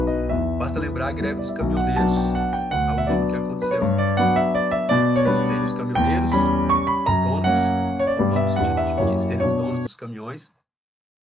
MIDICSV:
0, 0, Header, 1, 2, 480
1, 0, Start_track
1, 0, Key_signature, 2, "minor"
1, 0, Tempo, 440852
1, 343, Time_signature, 3, 2, 24, 8
1, 1309, Tempo, 396040
1, 2269, Tempo, 367422
1, 5629, Tempo, 352319
1, 7549, Tempo, 370828
1, 10429, Tempo, 399467
1, 11389, Tempo, 440852
1, 12334, End_track
2, 0, Start_track
2, 0, Title_t, "Grand piano"
2, 0, Program_c, 0, 0
2, 0, Note_on_c, 0, 35, 57
2, 0, Note_on_c, 0, 54, 41
2, 0, Note_on_c, 0, 59, 43
2, 0, Note_on_c, 0, 63, 43
2, 0, Note_on_c, 0, 71, 71
2, 78, Note_on_c, 0, 75, 69
2, 85, Control_c, 0, 64, 127
2, 294, Note_off_c, 0, 54, 0
2, 298, Note_off_c, 0, 63, 0
2, 299, Note_off_c, 0, 59, 0
2, 320, Note_on_c, 0, 76, 73
2, 321, Note_off_c, 0, 35, 0
2, 329, Note_off_c, 0, 75, 0
2, 341, Note_on_c, 0, 40, 59
2, 359, Control_c, 0, 64, 0
2, 373, Note_off_c, 0, 71, 0
2, 612, Control_c, 0, 64, 127
2, 822, Note_off_c, 0, 40, 0
2, 835, Note_on_c, 0, 64, 45
2, 837, Note_on_c, 0, 59, 39
2, 1265, Note_off_c, 0, 64, 0
2, 1266, Note_off_c, 0, 59, 0
2, 1307, Note_on_c, 0, 59, 37
2, 1309, Note_on_c, 0, 55, 39
2, 1316, Note_on_c, 0, 64, 42
2, 1326, Control_c, 0, 64, 0
2, 1529, Note_on_c, 0, 74, 57
2, 1552, Note_off_c, 0, 76, 0
2, 1651, Note_on_c, 0, 76, 48
2, 1670, Note_off_c, 0, 74, 0
2, 1753, Note_off_c, 0, 59, 0
2, 1754, Note_off_c, 0, 55, 0
2, 1758, Note_off_c, 0, 64, 0
2, 1792, Note_on_c, 0, 35, 60
2, 1992, Note_on_c, 0, 78, 75
2, 2013, Note_off_c, 0, 76, 0
2, 2044, Control_c, 0, 64, 127
2, 2231, Note_on_c, 0, 81, 82
2, 2250, Note_off_c, 0, 35, 0
2, 2251, Note_off_c, 0, 78, 0
2, 2253, Note_on_c, 0, 54, 51
2, 2262, Note_on_c, 0, 59, 45
2, 2267, Note_on_c, 0, 62, 57
2, 2498, Note_on_c, 0, 79, 63
2, 2503, Note_off_c, 0, 81, 0
2, 2733, Note_on_c, 0, 78, 73
2, 2754, Note_off_c, 0, 79, 0
2, 2782, Control_c, 0, 64, 0
2, 2967, Note_on_c, 0, 79, 84
2, 2986, Note_off_c, 0, 78, 0
2, 3172, Note_off_c, 0, 54, 0
2, 3177, Note_off_c, 0, 59, 0
2, 3179, Note_off_c, 0, 62, 0
2, 3207, Note_on_c, 0, 78, 87
2, 3215, Note_off_c, 0, 79, 0
2, 3226, Note_on_c, 0, 38, 56
2, 3456, Control_c, 0, 64, 127
2, 3555, Note_on_c, 0, 76, 79
2, 3574, Note_off_c, 0, 78, 0
2, 3670, Note_on_c, 0, 74, 72
2, 3694, Note_off_c, 0, 38, 0
2, 3696, Note_off_c, 0, 76, 0
2, 3696, Note_on_c, 0, 54, 50
2, 3702, Note_on_c, 0, 59, 51
2, 3705, Note_on_c, 0, 62, 56
2, 3731, Control_c, 0, 64, 0
2, 4180, Note_off_c, 0, 74, 0
2, 4388, Note_on_c, 0, 71, 81
2, 4509, Note_on_c, 0, 73, 81
2, 4528, Note_off_c, 0, 71, 0
2, 4606, Note_off_c, 0, 54, 0
2, 4609, Note_off_c, 0, 59, 0
2, 4610, Note_off_c, 0, 62, 0
2, 4650, Note_on_c, 0, 43, 70
2, 4868, Note_on_c, 0, 74, 89
2, 4876, Note_off_c, 0, 73, 0
2, 4890, Control_c, 0, 64, 127
2, 5113, Note_on_c, 0, 78, 97
2, 5119, Note_off_c, 0, 43, 0
2, 5127, Note_off_c, 0, 74, 0
2, 5136, Note_on_c, 0, 54, 56
2, 5139, Note_on_c, 0, 59, 60
2, 5140, Note_on_c, 0, 62, 61
2, 5152, Control_c, 0, 64, 0
2, 5360, Note_on_c, 0, 76, 96
2, 5377, Note_off_c, 0, 78, 0
2, 5603, Note_on_c, 0, 74, 91
2, 5615, Note_off_c, 0, 76, 0
2, 5831, Note_on_c, 0, 76, 100
2, 5853, Note_off_c, 0, 74, 0
2, 6040, Note_off_c, 0, 54, 0
2, 6042, Note_off_c, 0, 59, 0
2, 6043, Note_off_c, 0, 62, 0
2, 6069, Note_on_c, 0, 74, 105
2, 6080, Note_off_c, 0, 76, 0
2, 6095, Note_on_c, 0, 47, 80
2, 6349, Control_c, 0, 64, 127
2, 6435, Note_on_c, 0, 73, 93
2, 6443, Note_off_c, 0, 74, 0
2, 6564, Note_on_c, 0, 71, 81
2, 6569, Note_off_c, 0, 47, 0
2, 6574, Note_off_c, 0, 73, 0
2, 6584, Note_on_c, 0, 55, 58
2, 6588, Note_on_c, 0, 59, 66
2, 6594, Note_on_c, 0, 62, 68
2, 7068, Note_off_c, 0, 71, 0
2, 7093, Control_c, 0, 64, 0
2, 7495, Note_off_c, 0, 55, 0
2, 7496, Note_off_c, 0, 59, 0
2, 7500, Note_off_c, 0, 62, 0
2, 7520, Note_on_c, 0, 79, 110
2, 7549, Note_on_c, 0, 40, 80
2, 7761, Control_c, 0, 64, 127
2, 7990, Note_on_c, 0, 83, 101
2, 8009, Note_off_c, 0, 40, 0
2, 8009, Note_off_c, 0, 79, 0
2, 8010, Note_on_c, 0, 55, 71
2, 8012, Note_on_c, 0, 61, 70
2, 8479, Note_on_c, 0, 85, 97
2, 8492, Note_off_c, 0, 83, 0
2, 8525, Control_c, 0, 64, 0
2, 8706, Note_on_c, 0, 83, 94
2, 8727, Note_off_c, 0, 85, 0
2, 8919, Note_off_c, 0, 55, 0
2, 8920, Note_off_c, 0, 61, 0
2, 8958, Note_on_c, 0, 82, 104
2, 8960, Note_off_c, 0, 83, 0
2, 8977, Note_on_c, 0, 42, 70
2, 9203, Control_c, 0, 64, 127
2, 9445, Note_on_c, 0, 78, 98
2, 9460, Note_off_c, 0, 42, 0
2, 9465, Note_off_c, 0, 82, 0
2, 9474, Note_on_c, 0, 61, 63
2, 9475, Note_on_c, 0, 58, 58
2, 9975, Control_c, 0, 64, 0
2, 10162, Note_on_c, 0, 73, 86
2, 10179, Note_off_c, 0, 78, 0
2, 10260, Note_on_c, 0, 74, 78
2, 10296, Note_off_c, 0, 73, 0
2, 10377, Note_off_c, 0, 61, 0
2, 10378, Note_off_c, 0, 58, 0
2, 10413, Note_on_c, 0, 59, 54
2, 10418, Note_on_c, 0, 43, 68
2, 10425, Note_on_c, 0, 67, 51
2, 10621, Note_on_c, 0, 76, 85
2, 10633, Note_off_c, 0, 74, 0
2, 10649, Control_c, 0, 64, 127
2, 10844, Note_off_c, 0, 59, 0
2, 10850, Note_off_c, 0, 67, 0
2, 10863, Note_on_c, 0, 78, 83
2, 10879, Note_off_c, 0, 43, 0
2, 10881, Note_off_c, 0, 76, 0
2, 10887, Note_on_c, 0, 40, 61
2, 10887, Note_on_c, 0, 59, 45
2, 10897, Note_on_c, 0, 62, 48
2, 10906, Note_on_c, 0, 67, 42
2, 10916, Control_c, 0, 64, 0
2, 11116, Note_on_c, 0, 76, 83
2, 11126, Note_off_c, 0, 78, 0
2, 11156, Control_c, 0, 64, 127
2, 11336, Note_off_c, 0, 59, 0
2, 11341, Note_off_c, 0, 62, 0
2, 11346, Note_off_c, 0, 67, 0
2, 11359, Note_on_c, 0, 73, 77
2, 11369, Note_off_c, 0, 40, 0
2, 11376, Note_off_c, 0, 76, 0
2, 11383, Note_on_c, 0, 42, 58
2, 11389, Note_on_c, 0, 58, 44
2, 11393, Note_on_c, 0, 64, 48
2, 11398, Note_on_c, 0, 67, 47
2, 11399, Control_c, 0, 64, 0
2, 11625, Control_c, 0, 64, 127
2, 11807, Note_off_c, 0, 73, 0
2, 11813, Note_off_c, 0, 58, 0
2, 11816, Note_off_c, 0, 64, 0
2, 11818, Note_off_c, 0, 67, 0
2, 11824, Note_on_c, 0, 73, 86
2, 11840, Note_off_c, 0, 42, 0
2, 11846, Note_on_c, 0, 66, 44
2, 11848, Note_on_c, 0, 47, 54
2, 11848, Note_on_c, 0, 62, 46
2, 11872, Control_c, 0, 64, 0
2, 12104, Control_c, 0, 64, 127
2, 12196, Note_off_c, 0, 47, 0
2, 12245, Note_off_c, 0, 66, 0
2, 12246, Note_off_c, 0, 62, 0
2, 12334, Note_off_c, 0, 73, 0
2, 12334, End_track
0, 0, End_of_file